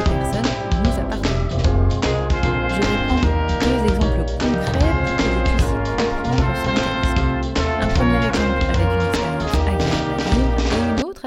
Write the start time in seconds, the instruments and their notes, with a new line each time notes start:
0.05 upright bass C2, upright piano C3 C4 E4 G4, tonewheel organ G3 C4 D#4, horn section G3 C4 E4 G4, kick, closed hi-hat, tambourine
0.11 tonewheel organ E4
0.32 upright bass A#1, horn section G3 C4 E4 G4, closed hi-hat, tambourine
0.44 upright bass G#1, upright piano C4 E4 G4, snare, clap, closed hi-hat, tambourine
0.71 kick, closed hi-hat, tambourine
0.84 upright bass G1, upright piano C4 E4 G4, kick, closed hi-hat, tambourine
1.12 closed hi-hat, tambourine
1.24 upright bass E1, upright piano E4 G4, tonewheel organ G4 E5, snare, clap, closed hi-hat, tambourine
1.49 upright bass E1, tonewheel organ A#3 G4, upright piano C4 E4, closed hi-hat, tambourine
1.58 snare
1.63 upright bass F1, tonewheel organ G#3 C4 F4, upright piano C4 F4 G#4, kick, closed hi-hat, tambourine
1.90 upright bass A#1, closed hi-hat, tambourine
2.03 upright bass C2, horn section G#3 G#4, upright piano C4 F4 A#4, snare, clap, closed hi-hat, tambourine
2.30 horn section C4 F4 G#4 C5, kick, snare, closed hi-hat, tambourine
2.43 upright bass A#1, upright piano A#2 G#3 C4 D4 F4 A#4, tonewheel organ D3 G#3 A#3 C4 F4, kick, closed hi-hat, tambourine
2.69 closed hi-hat, tambourine
2.83 upright bass G1, upright piano G#3 C4 D4 F4 G#4, horn section C4 F4 G#4 C5, snare, clap, closed hi-hat, tambourine
3.08 upright bass D2, closed hi-hat, tambourine
3.16 snare
3.22 upright bass D#2, upright piano D#3 D#4 G4 A#4, tonewheel organ G3 A#3 D#4, horn section A#3 D#4 G4 A#4, kick, closed hi-hat, tambourine
3.48 upright bass C#2, closed hi-hat, tambourine
3.61 upright bass C2, upright piano D#4 G4 A#4, snare, clap, closed hi-hat, tambourine
3.88 kick, closed hi-hat, tambourine
4.01 upright bass A#1, upright piano D#4 G4 C#5, kick, closed hi-hat, tambourine
4.27 closed hi-hat, tambourine
4.40 upright bass C#2, horn section G3 A#3 D#4 G4, upright piano D#4 G4 A#4, snare, clap, tambourine
4.54 high tom
4.66 upright bass C2, mid tom, tambourine
4.74 floor tom
4.80 upright bass C#2, upright piano C#3 C#4 F4 G#4, tonewheel organ G#3 C#4 F4, horn section C4 F4 G#4 C5, kick, tambourine, splash
5.06 upright bass C2, closed hi-hat, tambourine
5.19 upright bass A#1, upright piano C#4 F4 A#4, snare, clap, closed hi-hat, tambourine
5.45 kick, snare, closed hi-hat, tambourine
5.59 upright bass G#1, horn section A#3 C#4 F4 A#4, upright piano C#4 F4 G#4, kick, closed hi-hat, tambourine
5.85 closed hi-hat, tambourine
5.98 upright bass G1, upright piano C#4 F4 A#4, snare, clap, closed hi-hat, tambourine
6.24 upright bass B1, horn section A#3 A#4, closed hi-hat, tambourine
6.31 snare
6.38 upright bass C2, upright piano C3 C4 F4 A4, tonewheel organ A3 C4 D#4, horn section C4 F4 A4 C5, kick, closed hi-hat, tambourine
6.44 tonewheel organ F4
6.64 upright bass A#1, horn section C4 F4 A4 C5, closed hi-hat, tambourine
6.77 upright bass A1, upright piano C4 F4 C5, snare, clap, closed hi-hat, tambourine
7.03 kick, closed hi-hat, tambourine
7.16 upright bass C2, upright piano C4 F4 G4, kick, closed hi-hat, tambourine
7.43 closed hi-hat, tambourine
7.56 upright bass D#2, horn section A3 C4 F4 A4, upright piano C4 F4 C5, snare, clap, closed hi-hat, tambourine
7.81 upright bass A1, closed hi-hat, tambourine
7.88 snare
7.95 upright bass A#1, upright piano A#2 C#4 F4 A#4, tonewheel organ A#3 C4 F4, horn section C#4 F4 A#4 C#5, kick, closed hi-hat, tambourine
8.01 tonewheel organ C#4
8.22 upright bass C2, closed hi-hat, tambourine
8.30 horn section A#3 A#4
8.34 upright bass C#2, horn section C4 F4 C5, upright piano C#4 F4 A#4, snare, clap, closed hi-hat, tambourine
8.61 kick, snare, closed hi-hat, tambourine
8.74 upright bass F2, horn section A#3 C#4 F4 A#4, upright piano C#4 F4 A#4, kick, closed hi-hat, tambourine
9.00 closed hi-hat, tambourine
9.14 upright bass D#2, horn section A#3 A#4, upright piano C#4 F4 A#4, snare, clap, closed hi-hat, tambourine
9.40 upright bass D2, horn section G#3 G#4, closed hi-hat, tambourine
9.46 snare
9.53 upright bass D#2, upright piano D#3 D#4 G4 A#4, horn section G3 A#3 D#4 G4, tonewheel organ A#3 D#4 G4, kick, snare, tambourine
9.79 upright bass C#2, snare, tambourine
9.86 snare
9.92 upright bass C2, upright piano D#4 G4 A#4, snare, clap, tambourine
10.18 snare, tambourine
10.26 snare
10.32 upright bass A#1, upright piano D#4 G4 A#4, kick, snare, tambourine
10.58 snare, tambourine
10.65 snare
10.71 upright bass F2, horn section G3 A#3 D#4 G4, upright piano D#4 G4 C#5, snare, clap, tambourine
10.97 upright bass D#2, snare, tambourine